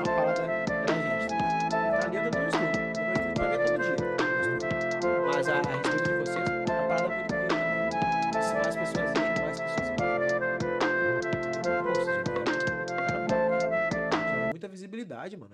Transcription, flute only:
0.05 A5
0.26 F5
0.46 E5
0.68 D5
0.88 E5
1.29 G#5
1.70 A5
1.92 D5
2.12 E5
2.32 D5
2.54 E5
2.95 E5
3.36 F5
3.57 D5
3.78 C5
3.98 B4
4.19 C5
4.61 E5
5.02 F5
5.22 B4
5.44 C5
5.64 B4
5.85 C5
6.25 F5
6.67 A5
6.88 F5
7.08 E5
7.30 D5
7.50 E5
7.92 G#5
8.32 A5
8.54 D5
8.74 E5
8.95 D5
9.16 E5
9.57 E5
9.98 F5
10.19 D5
10.40 C5
10.60 B4
10.81 C5
11.23 E5
11.64 F5
11.84 B4
12.06 C5
12.25 B4
12.47 C5
12.87 F5
13.29 A5
13.50 F5
13.70 E5
13.92 D5
14.12 E5

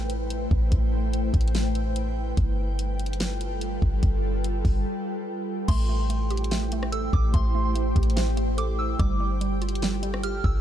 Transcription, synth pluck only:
5.69 A3
5.89 A3
6.10 A3
6.30 G4
6.51 A3
6.73 A3
6.92 A4
7.34 A3
7.55 A3
7.75 A3
7.96 G4
8.16 A3
8.37 A3
8.58 A4
9.00 G3
9.20 G3
9.41 G3
9.62 F4
9.82 G3
10.03 G3
10.24 G4

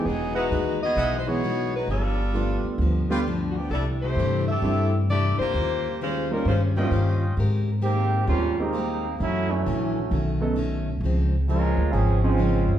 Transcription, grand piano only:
1.27 E3 G#3 B3 D#4 F#4
2.33 G3 A3 B3 D4 F4
3.10 G3 A3 B3 D4 G4
4.62 G3 A3 C4 D4 E4
6.30 G3 A#3 C#4 D#4 F4
6.77 G3 A#3 C#4 D#4 F4
8.60 G#3 A#3 C4 D#4 G4
10.40 F#3 B3 C#4 D#4 A4
12.24 F3 C4 C#4 D#4 G#4

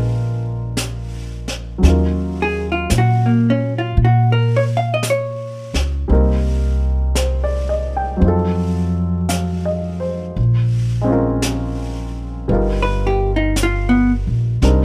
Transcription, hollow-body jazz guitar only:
2.42 G#4
2.72 F4
2.98 F#4
3.26 A#3
3.50 C#4
3.78 F4
4.05 F#4
4.32 A#4
4.56 C#5
4.77 F5
4.94 D#5
5.10 C#5
12.82 B4
13.07 G4
13.36 D#4
13.63 F4
13.89 B3

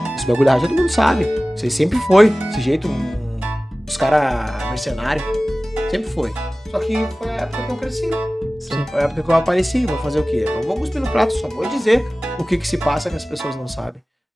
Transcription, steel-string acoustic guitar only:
Already playing: E2
0.05 B3 E4
0.19 B2
0.48 C#3
0.77 D3
1.07 D3 A3 D4 F#4
1.36 G#2
1.66 F#2
1.95 E2
2.25 E3 G#3 B3 E4
2.54 B2
2.83 E3 G#3 B3 E4
2.99 B3 E4
3.87 D5
4.01 C#5
4.18 B4
4.31 C#5
4.47 D5
4.60 F#5
4.76 D5
4.89 C#5
5.05 E4
5.18 A4
5.34 C#5
5.48 B4
5.64 A4
5.77 G#4
5.93 F#4
6.06 G#4
6.22 B4
6.36 D5
6.52 B4
6.65 A4
6.81 G#4
6.95 F#4
7.11 E4
7.23 F#4
7.39 G#4
7.53 B4
7.70 G#4
7.83 A4
8.87 G5
9.00 G#5
9.46 F#5
9.59 E5
9.75 C#5
9.88 D5
10.04 B4
10.17 A4
10.62 G#4
10.76 F#4
10.92 G#4
11.04 A4
11.21 A#4
11.35 G#4
11.50 B4
11.64 C#5
11.80 A#4
11.93 B4
12.10 E4
12.23 G#4
12.39 B4
12.52 C#5
12.68 D5
12.81 E5
12.97 F5
13.10 E5

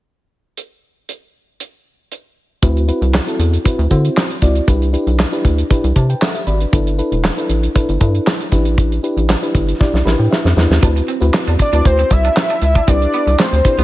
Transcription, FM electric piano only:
2.62 C4 E4 F#4 B4
2.88 C4 E4 F#4 B4
3.27 C4 E4 F#4 A4
3.64 C4 E4 F#4 B4
3.90 C4 E4 F#4 C5
4.42 C4 E4 F#4 D5
4.67 D4 E4 G4 B4
4.93 D4 E4 G4 B4
5.32 D4 E4 G4 B4
5.70 D4 E4 G4 B4
5.96 C5 A5
6.10 B4 G5
6.21 A4 E5 F#5
6.35 G4 E5
6.47 F#4 D5 B5
6.61 D4 B4
6.72 D4 E4 A4 B4
6.98 D4 E4 A4 B4
7.37 D4 E4 A4 B4
7.75 D4 E4 A4 B4
8.00 D4 E4 A4 B4
8.51 D4 E4 G4 B4
9.03 D4 E4 G4 B4
9.42 D4 E4 G4 B4
9.80 D4 E4 G4 D5
10.05 D4 E4 G4 A#4 B5
10.12 B4
10.19 G5
10.31 E5
10.56 D4 E4 G4 B4
10.82 C4 E4 F#4 B4
11.20 C4 E4 F#4 B4
11.73 C4 E4 F#4 B4
12.87 D4 E4 G4 B4
13.64 D4 E4 G4 B4
13.78 D4 E4 G4 B4

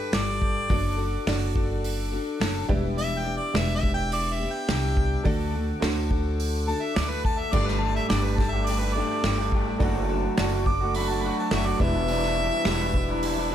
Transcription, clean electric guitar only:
7.52 G3 A3 D4 G4
8.10 G3 A3 D4 G4
8.24 A3 D4 G4
8.40 muted clean electric guitar stroke
8.53 A3 D4 G4
8.68 G3 A3 D4 G4
8.81 A3 D4 G4
8.96 G3 A3 D4 G4
9.24 G3 A3 D4 G4
9.38 A3 D4 G4
9.53 G3 A3 D4 G4
9.67 A3 D4 G4
9.80 F#3 A3 D4 F#4
10.38 F#3 A3 D4 F#4
10.52 A3 D4 F#4
10.67 muted clean electric guitar stroke
10.81 A3 D4 F#4
10.95 F#3 A3 D4 F#4
11.09 A3 D4 F#4
11.23 F#3 A3 D4 F#4
11.51 F#3 A3 D4 F#4
11.66 A3 D4 F#4
11.80 E2 B2 E3 G3 D4 E4
11.95 E3 G3 D4 E4
12.09 E2 B2 E3 G3 D4 E4
12.65 E2 B2 E3 G3 D4 E4
12.80 E3 G3 D4 E4
12.94 muted clean electric guitar stroke
13.09 E3 G3 D4 E4
13.23 E3 G3 D4 E4
13.36 E3 G3 D4 E4
13.50 E3 G3

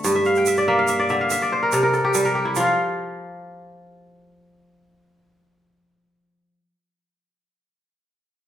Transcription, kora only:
Already playing: A3 C4 A4
0.04 G2
0.16 E5
0.26 F5
0.37 G5
0.47 E5
0.58 D5
0.68 A#3 E5
0.79 F5
0.89 E5
1.00 D5
1.10 D3 E5
1.21 F5
1.31 E5
1.42 D5
1.52 C5
1.63 A#4
1.73 C3 A4
1.83 A#4
1.94 A4
2.05 G4
2.15 G3 A4
2.25 A#4
2.35 G4
2.45 E4
2.56 F3 F4
2.64 F5

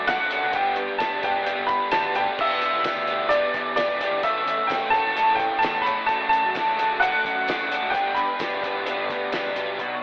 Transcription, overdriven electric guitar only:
0.06 F#3 A3 D4 F#4 D5
0.30 F#3 A3 D4 F#4 D5
0.54 G3 B3 D4 G4 B4
0.99 G3 B3 D4 G4 B4
1.22 G3 B3 D4 G4 B4
1.46 G3 B3 D4 G4 B4
1.91 G3 B3 D4 G4 B4
2.15 G3 B3 D4 G4 B4
2.38 E3 B3 E4 G4 B4
2.84 E3 B3 E4 G4 B4
3.08 E3 B3 E4 G4 B4
3.31 E3 B3 E4 G4 B4
3.77 E3 B3 E4 G4 B4
3.99 E3 B3 E4 G4 B4
4.23 E3 A3 E4 A4 C#5
4.69 E3 A3 E4 A4 C#5
4.92 E3 A3 E4 A4 C#5
5.16 E3 A3 E4 A4 C#5
5.61 E3 A3 E4 A4 C#5
5.83 E3 A3 E4 A4 C#5
6.07 F#3 A3 F#4 D5
6.54 F#3 A3 D4 F#4 D5
6.78 F#3 A3 D4 F#4 D5
7.00 F#3 A3 F#4 D5
7.47 F#3 A3 D4 F#4 D5
7.70 F#3 A3 D4 F#4 D5
7.93 G3 B3 D4 G4 B4
8.40 G3 B3 D4 G4 B4
8.64 G3 B3 D4 G4 B4
8.86 G3 B3 D4 G4 B4
9.33 G3 B3 D4 G4 B4
9.55 G3 B3 D4 G4 B4
9.79 B2

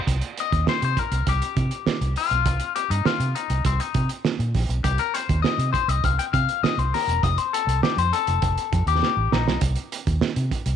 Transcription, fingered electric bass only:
0.07 C2
0.52 D#2
0.67 muted fingered electric bass stroke
0.82 C3
1.12 C2
1.27 C2
1.57 C3
1.86 muted fingered electric bass stroke
2.01 C2
2.31 B1
2.46 C2
2.90 G2
3.05 muted fingered electric bass stroke
3.20 C3
3.50 C2
3.65 C2
3.95 C3
4.39 A#2
4.55 A#1
4.69 B1
4.84 C2
5.29 D#2
5.44 muted fingered electric bass stroke
5.58 C3
5.88 C2
6.04 C2
6.34 C3
6.63 muted fingered electric bass stroke
6.78 C2
7.07 E1
7.23 F1
7.67 C2
7.82 muted fingered electric bass stroke
7.97 F2
8.28 F1
8.42 F1
8.72 F2
8.86 D#2
9.17 A1
9.32 A#1
9.47 B1
9.61 C2
10.07 D#2
10.21 muted fingered electric bass stroke
10.36 C3
10.66 C2

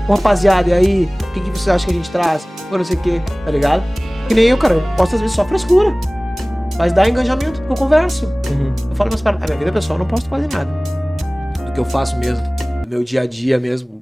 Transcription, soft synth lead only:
Already playing: G#5
0.13 F5
0.21 F#5
4.26 C5
4.33 C#5
4.67 D#5
4.84 F5
5.01 A5
5.70 A#5
6.05 G5
6.75 F5
6.91 E5
7.08 D5
7.42 C#5
10.54 D#5
11.22 G5
11.57 F5
12.60 F5

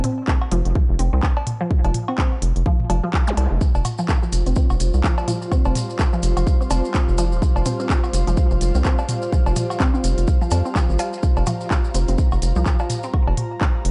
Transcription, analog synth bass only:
0.52 F1
0.65 F1
0.89 F1
0.99 F1
1.13 C2
1.85 F1
2.42 F1
2.56 F1
2.90 F1
3.37 C2
3.51 F1
3.75 F1
4.33 F1
4.46 F1
4.70 F1
4.80 F1
4.94 C2
5.66 F1
6.23 F1
6.37 F1
6.71 F1
7.08 F1
7.32 D#1
7.56 F1
8.13 F1
8.27 F1
8.51 F1
8.61 F1
8.75 C2
9.46 F1
10.04 F1
10.18 F1
10.52 F2
10.89 G#1
11.37 F1
11.94 F1
12.08 F1
12.32 F1
12.42 F1
12.56 C2
13.27 F1
13.85 F1

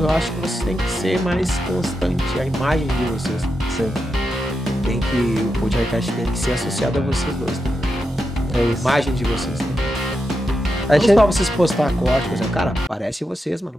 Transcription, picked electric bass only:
0.10 A#1
0.29 A#1
0.46 A#2
0.62 A#1
0.80 A#1
0.98 G2
1.15 A#1
1.34 E1
1.49 F1
1.69 F1
1.86 F1
2.02 F1
2.20 A#1
2.37 F1
2.55 F1
2.72 F1
2.90 F1
3.08 F1
3.25 F2
3.42 F1
3.60 F1
3.79 D2
3.97 D2
4.14 C2
4.32 C2
4.50 C2
4.68 C2
4.84 C2
5.02 F2
5.20 C2
5.39 C2
5.55 A1
5.73 A#1
5.91 A#1
6.08 A#2
6.26 A#1
6.43 A#1
6.61 G2
6.79 A#1
6.97 F2
7.13 F1
7.31 F1
7.48 F1
7.66 F1
7.83 A#1
8.01 F1
8.18 F1
8.36 F1
8.54 F1
8.70 F1
8.89 F2
9.07 F1
9.25 F1
9.42 D2
9.62 B1
9.78 C2
9.94 C2
10.12 C2
10.31 C2
10.48 C2
10.66 F2
10.82 C2
11.00 C2
11.18 C2
11.36 A#1
11.54 A#1
11.71 A#2
11.89 A#1
12.06 A#1
12.25 G2
12.43 A#1
12.59 E1
12.77 F1

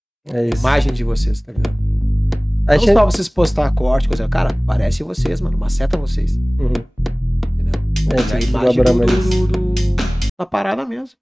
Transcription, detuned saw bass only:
0.52 G#1
0.89 D#1
1.19 G#1
1.56 G#1
1.79 G#1
2.01 G#1
2.32 G#1
2.69 D#1
3.00 G#1
3.37 G#1
3.59 G#1
3.82 E1
4.13 E1
4.50 B1
4.80 E1
5.17 E1
5.40 E1
5.62 E1
5.93 E1
6.30 B1
6.61 E1
6.98 E1
7.20 E1
7.43 E1
7.74 G#1
8.11 D#1
8.41 G#1
8.78 G#1
9.01 G#1
9.23 G#1
9.54 G#1
9.91 D#1
10.22 G#1

